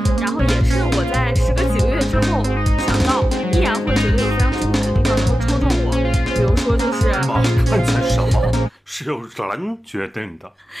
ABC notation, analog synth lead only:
X:1
M:4/4
L:1/16
Q:"Swing 16ths" 1/4=138
K:Bbm
V:1 name="Analog synth lead"
A, B, z D F z D F2 F z4 D A, | z A, z C E z C E2 E z4 C G,- | G, A, z C E z C E2 E z4 C G, | z B, z D F z D F2 F z4 B, A,- |
A, B, z D F z D F2 F z4 B, A, |]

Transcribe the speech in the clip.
然后也是我在时隔几个月之后想到，依然会觉得有非常精彩的地方能够戳中我，比如说就是妈看见什么是由人决定的，